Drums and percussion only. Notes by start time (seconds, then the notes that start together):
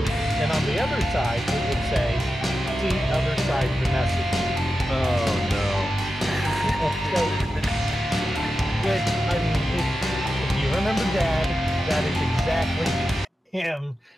0.06 kick, crash
0.30 snare, ride
0.53 snare, ride
0.78 ride
1.01 kick, ride
1.24 ride
1.37 snare
1.48 snare, ride
1.72 kick, ride
1.96 kick, ride
2.20 snare, ride
2.44 snare, ride
2.67 ride
2.90 kick, ride
3.14 ride
3.38 snare, ride
3.61 kick, ride
3.85 kick, ride
4.09 snare, ride
4.33 snare, ride
4.57 ride
4.80 kick, ride
5.04 ride
5.16 snare
5.27 snare, ride
5.50 kick, crash
5.98 snare, ride
6.21 snare, ride
6.45 ride
6.69 kick, ride
6.92 ride
7.16 snare, ride
7.40 kick, ride
7.64 kick, crash
7.88 ride
8.12 snare, ride
8.35 ride
8.59 kick, ride
8.83 ride
8.95 snare
9.07 snare, ride
9.31 kick, ride
9.55 kick, ride
9.78 snare, ride
10.02 snare, ride
10.27 ride
10.50 kick, ride
10.73 ride
10.97 snare, ride
11.20 kick, ride
11.44 kick, ride
11.68 ride
11.91 snare, ride
12.15 ride
12.39 kick, ride
12.62 ride
12.86 snare, ride
13.09 kick, crash